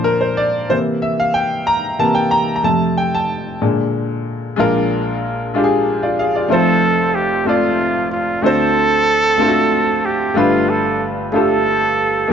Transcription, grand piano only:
Already playing: A#2 D3 F3 A#4 C5 D5
0.04 A#4
0.21 C5
0.37 D5
0.69 C3 E3 A#3 C5
1.02 E5
1.20 F5
1.34 G5
1.67 A#5
1.99 C3 E3 A#3 A5
2.15 G5
2.31 A#5
2.56 A#5
2.63 F2 C3 A3 A5
2.98 G5
3.15 A5
3.62 A#2 D3 G#3
4.56 A#1 A#2 G#3 D4 F4 A#4
5.54 G#3 D4 F4 G4
5.64 G#4
6.03 F4 D5
6.19 G#4 F5
6.35 F4 D5
6.48 F1 F2 A3 C4 E4 F4 C5
7.45 A3 C4 F4 D5 E5
8.42 D2 D3 A3 C4 D4 F#4 C5
9.38 A3 C4 D4 F4
9.42 A4
9.48 F#4
10.34 G1 G2 A3 D4 F4 G4 B4
11.32 A3 D4 F4 G4 A4
12.28 A#3

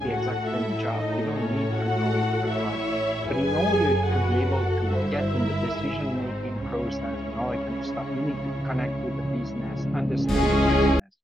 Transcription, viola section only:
0.07 F#4
0.48 E4
0.87 D#4
1.31 C#4
1.73 F#4
2.52 E4
3.30 G#4
4.10 F#4
4.92 E4
6.17 C4
6.62 C#4
10.30 C#4

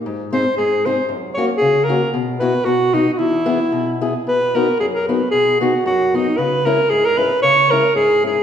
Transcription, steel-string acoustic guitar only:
0.06 G#2
0.33 C4 D#4 G#4
0.58 G#2
0.86 C4 D#4 G#4
1.09 F#2
1.37 A#3 C#4 F#4
1.62 C#3
1.89 A#3 C#4 F#4
2.14 B2
2.41 B3 E4 F#4
2.66 B2
2.94 B3 D#4 F#4
3.19 E2
3.46 B3 E4 G#4
3.72 B2
4.01 B3 E4 G#4
4.27 B2
4.55 B3 D#4 F#4
4.81 F#2
5.09 B3 D#4 F#4
5.33 B2
5.61 B3 D#4 F#4
5.86 F#2
6.14 B3 D#4 F#4
6.38 C#3
6.66 G#3 C#4 E4
6.91 G#2
7.17 G#3 C#4 E4
7.43 C#3
7.71 G#3 C#4 E4
7.95 G#2
8.23 G#3 C#4 E4

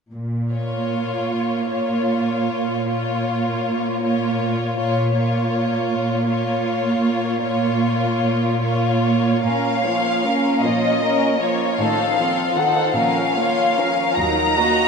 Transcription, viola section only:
0.54 A#3
1.71 A#3
2.88 A#3
4.04 A#3
4.79 A#3
5.16 A#3
6.29 A#3
7.43 A#3
8.63 A#3
9.44 A#3 C#4
9.83 F3 A#3
10.24 A#3 C#4
10.63 F3 A#3
11.03 A#3 C#4
11.42 F3 A#3
11.80 D#3 D#4
12.19 F3 C4
12.57 D#3 D#4
12.97 F3 C#4
13.36 A#3
13.77 F3 C#4
14.18 F#3 D#4
14.56 A#3 F#4

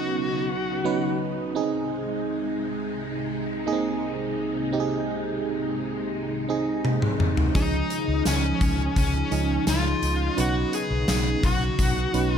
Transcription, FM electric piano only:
Already playing: F#3 B3 C#4 D#4 B4
0.84 F#3 B3 C#4 D#4 B4
1.55 C4 D#4 G#4
3.66 A#3 D#4 G#4
3.73 C4
4.72 C4 D#4 G4
4.80 G#4
6.49 C4 D#4 G#4
7.54 F3 G#3 C#4 D#4 G#4
9.31 F3 G#3 C#4 D#4 G#4
10.37 F#3 B3 C#4 D#4 B4
12.13 F#3 B3 C#4 D#4 B4

